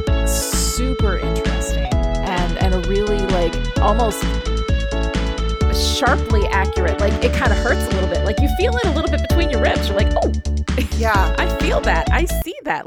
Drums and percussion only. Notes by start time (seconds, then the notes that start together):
0.07 kick
0.53 snare
0.99 kick
1.45 snare
1.92 kick, closed hi-hat
2.03 closed hi-hat
2.15 closed hi-hat
2.27 closed hi-hat
2.37 snare, closed hi-hat
2.49 closed hi-hat
2.61 kick, closed hi-hat
2.72 closed hi-hat
2.84 closed hi-hat
2.95 closed hi-hat
3.07 closed hi-hat
3.19 closed hi-hat
3.30 snare, closed hi-hat
3.42 closed hi-hat
3.53 closed hi-hat
3.65 closed hi-hat
3.76 kick, closed hi-hat
3.88 closed hi-hat
3.99 closed hi-hat
4.11 closed hi-hat
4.22 snare, closed hi-hat
4.34 closed hi-hat
4.45 closed hi-hat
4.57 closed hi-hat
4.68 kick, closed hi-hat
4.80 closed hi-hat
4.91 closed hi-hat
5.03 closed hi-hat
5.15 snare, closed hi-hat
5.27 closed hi-hat
5.38 closed hi-hat
5.49 closed hi-hat
5.61 kick, closed hi-hat
5.73 closed hi-hat
5.84 closed hi-hat
5.96 closed hi-hat
6.07 snare, closed hi-hat
6.18 closed hi-hat
6.30 kick, closed hi-hat
6.42 closed hi-hat
6.53 closed hi-hat
6.65 closed hi-hat
6.76 closed hi-hat
6.88 closed hi-hat
6.99 snare, closed hi-hat
7.11 snare, closed hi-hat
7.22 snare, closed hi-hat
7.34 snare, closed hi-hat
7.45 kick, closed hi-hat, crash
7.57 closed hi-hat
7.69 closed hi-hat
7.80 closed hi-hat
7.91 snare, closed hi-hat
8.03 closed hi-hat
8.15 closed hi-hat
8.26 closed hi-hat
8.37 kick, closed hi-hat
8.49 closed hi-hat
8.60 closed hi-hat
8.72 closed hi-hat
8.84 snare, closed hi-hat
8.96 closed hi-hat
9.07 closed hi-hat
9.18 closed hi-hat
9.30 kick, closed hi-hat
9.42 closed hi-hat
9.53 closed hi-hat
9.65 closed hi-hat
9.76 snare, closed hi-hat
9.88 closed hi-hat
9.99 kick, closed hi-hat
10.11 closed hi-hat
10.22 closed hi-hat
10.34 closed hi-hat
10.45 closed hi-hat
10.57 closed hi-hat
10.68 snare, closed hi-hat
10.80 closed hi-hat
10.92 open hi-hat
11.03 closed hi-hat
11.15 kick, closed hi-hat
11.26 closed hi-hat
11.38 closed hi-hat
11.50 closed hi-hat
11.61 snare, closed hi-hat
11.72 closed hi-hat
11.84 closed hi-hat
11.96 closed hi-hat
12.07 kick, closed hi-hat
12.19 closed hi-hat
12.30 closed hi-hat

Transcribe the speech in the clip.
super interesting and and a really like almost sharply accurate. Like it kind of hurts a little bit. Like you feel it a little bit between your ribs. You're like, "Oh, Yeah. I feel that. I see that.